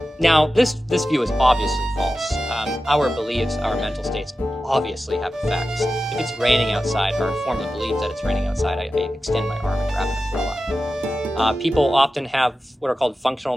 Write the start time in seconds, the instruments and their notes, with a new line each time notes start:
Already playing: violin D5
0.20 upright bass A1, steel-string acoustic guitar D3 F3 C4 D4 A4
0.55 steel-string acoustic guitar D3 F3 C4 D4 A4
0.90 steel-string acoustic guitar D3 F3 C4 D4 A4
0.94 violin C5
1.26 upright bass G1, steel-string acoustic guitar D3 F3 A#3 D4 G4, violin D5
1.49 violin A#5
1.61 steel-string acoustic guitar D3 F3 A#3 D4 G4
1.96 steel-string acoustic guitar D3 F3 A#3 D4 G4, violin G5
2.17 violin E5
2.30 upright bass D2, steel-string acoustic guitar D3 F3 A#3 D4 G4, violin F5
2.65 steel-string acoustic guitar D3 F3 A#3 D4 G4, violin G5
2.86 violin F5
3.01 steel-string acoustic guitar D3 F3 A#3 D4 G4, violin E5
3.21 violin D5
3.35 upright bass G1, steel-string acoustic guitar D3 F3 A#3 D4 G4
3.70 steel-string acoustic guitar D3 F3 A#3 D4 G4
4.04 steel-string acoustic guitar D3 F3 A#3 D4 G4
4.38 upright bass D2, steel-string acoustic guitar D3 F3 C4 D4 A4
4.73 steel-string acoustic guitar D3 F3 C4 D4 A4
5.09 steel-string acoustic guitar D3 F3 C4 D4 A4
5.33 violin D5
5.43 upright bass A#1, steel-string acoustic guitar D3 F3 A#3 D4 A4
5.47 violin F5
5.68 violin F5
5.79 steel-string acoustic guitar D3 F3 A#3 D4 A4, violin G5
6.13 steel-string acoustic guitar D3 F3 A#3 D4 A4
6.18 violin F5
6.39 violin E5
6.48 upright bass A1, steel-string acoustic guitar E3 G3 C#4 E4 A4
6.75 violin D5
6.83 steel-string acoustic guitar E3 G3 C#4 E4 A4
6.89 violin C#5
7.10 violin D5
7.18 steel-string acoustic guitar E3 G3 C#4 E4 A4
7.24 violin C#5
7.53 upright bass D2, steel-string acoustic guitar D3 F3 C4 D4 A4
7.59 violin D5
7.80 violin C5
7.88 steel-string acoustic guitar D3 F3 C4 D4 A4
7.93 violin C5
8.13 violin D5
8.23 upright bass G1, steel-string acoustic guitar D3 F3 A#3 D4 G4
8.57 upright bass D2, steel-string acoustic guitar D3 F3 C4 D4 A4
8.92 steel-string acoustic guitar D3 F3 C4 D4 A4
9.26 upright bass A1, steel-string acoustic guitar E3 G3 C#4 E4 A4
9.32 violin C#5
9.62 upright bass G1, steel-string acoustic guitar D3 F3 A#3 D4 G4
9.67 violin D5
9.88 violin A5
9.98 steel-string acoustic guitar D3 F3 A#3 D4 G4
10.32 steel-string acoustic guitar D3 F3 A#3 D4 G4
10.37 violin F5
10.57 violin E5
10.68 upright bass D2, steel-string acoustic guitar D3 F3 C4 D4 A4, violin D5
11.03 steel-string acoustic guitar D3 F3 C4 D4 A4
11.25 steel-string acoustic guitar G4
11.37 steel-string acoustic guitar D3 F3 C4 D4 F4 A4
11.72 upright bass D2, steel-string acoustic guitar D3 F3 C4 D4 F4 A4